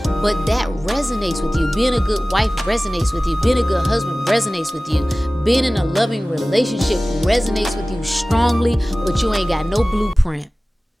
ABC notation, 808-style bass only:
X:1
M:4/4
L:1/16
Q:"Swing 16ths" 1/4=71
K:Eb
V:1 name="808-style bass" clef=bass
E,,,2 E,,,4- E,,, E,,,2 E,,,2 E,,,3 G,,,2 | _D,,2 _D,3 z2 D,,4 D,4- D, | E,,,2 E,,,4- E,,, E,,2 E,,,2 E,,,3 D,,,2 |]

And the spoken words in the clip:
but that resonates with you. Being a good wife resonates with you. Being a good husband resonates with you. Being in a loving relationship resonates with you strongly, but you ain't got no blueprint